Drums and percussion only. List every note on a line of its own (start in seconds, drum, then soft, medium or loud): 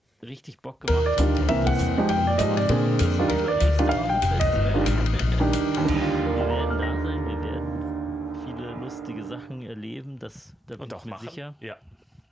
0.87 ride medium
1.18 hi-hat pedal soft
1.18 ride soft
1.36 kick soft
1.36 ride soft
1.48 ride soft
1.67 kick medium
1.67 ride medium
1.78 hi-hat pedal soft
2.09 ride medium
2.39 hi-hat pedal soft
2.39 ride medium
2.57 ride soft
2.69 ride medium
2.99 hi-hat pedal soft
2.99 ride medium
3.29 ride medium
3.60 hi-hat pedal soft
3.60 ride soft
3.79 ride soft
3.91 ride medium
4.22 hi-hat pedal soft
4.22 ride medium
4.41 kick medium
4.41 ride medium
4.86 hi-hat pedal soft
4.86 ride medium
5.06 ride soft
5.19 ride medium
5.53 hi-hat pedal medium
5.53 ride medium
5.74 ride soft
5.88 kick medium
5.88 crash medium
6.10 cymbal swell soft